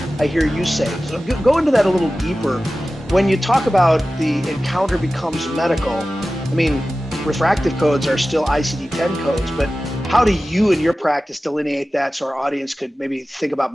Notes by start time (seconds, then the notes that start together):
0.07 D1 D2
0.18 D1 D2, ride
0.40 D1 D2, kick, ride
0.63 ride
0.86 F1 F2, snare, ride
0.96 D1 D2
1.08 ride
1.30 C2 C3, kick, ride
1.41 D1 D2
1.53 ride
1.75 G1 G2, snare, ride
1.98 ride
2.19 A1 A2, kick, ride
2.43 ride
2.64 D1 D2, snare, ride
2.87 D1 D2, ride
3.09 C2 C3, kick, ride
3.32 C2 C3, ride
3.54 D2 D3, snare, ride
3.65 C2 C3
3.77 C2 C3, ride
3.99 C2 C3, kick, ride
4.22 ride
4.43 D2 D3, snare, ride
4.55 C2 C3
4.66 ride
4.88 A1 A2, kick, ride
4.99 C2 C3
5.11 ride
5.32 E2 E3, snare, ride
5.55 ride
5.77 G2 G3, kick, ride
6.00 ride
6.21 C2 C3, snare, ride
6.45 C2 C3, ride
6.67 C2 C3, kick, ride
6.89 C2 C3, ride
7.11 D2 D3, snare, ride
7.23 C2 C3
7.34 C2 C3, ride
7.57 C2 C3, kick, ride
7.79 ride
8.02 D2 D3, snare, ride
8.14 C2 C3
8.24 ride
8.46 A1 A2, kick, ride
8.59 C2 C3
8.70 ride
8.92 E2 E3, snare, ride
9.15 ride
9.37 E2 E3, kick, ride
9.50 snare
9.59 C2 C3, kick, ride
9.84 snare
9.93 high tom
10.04 E2 E3, mid tom
10.17 floor tom
10.27 D1, kick, crash
10.52 D1
10.72 D1, snare, open hi-hat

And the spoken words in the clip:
I hear you say. So go into that a little deeper. When you talk about the encounter becomes medical, I mean, refractive codes are still ICD 10 codes, but how do you in your practice delineate that so our audience could maybe think about